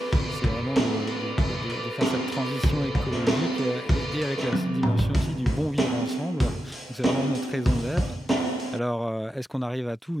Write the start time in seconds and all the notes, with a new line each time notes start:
0.12 kick, crash
0.44 kick, crash
0.76 snare, crash
1.07 crash
1.38 kick, crash
1.70 crash
2.01 snare, crash
2.32 crash
2.63 kick, crash
2.95 kick, crash
3.11 snare
3.26 snare, crash
3.58 crash
3.89 kick, crash
4.21 crash
4.37 snare
4.52 high tom
4.83 mid tom
4.99 kick
5.14 kick, open hi-hat
5.46 kick, open hi-hat
5.78 snare, open hi-hat
6.09 open hi-hat
6.40 kick, open hi-hat
6.72 open hi-hat
7.03 snare, open hi-hat
7.35 open hi-hat
7.66 kick, open hi-hat
7.97 kick, open hi-hat
8.29 snare, open hi-hat
8.60 open hi-hat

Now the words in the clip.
c'est vraiment de, faire cette transition écologique et, avec la dimension aussi du bon vivre ensemble. Donc c'est vraiment notre raison d'être. Alors, est-ce qu'on arrive à tout?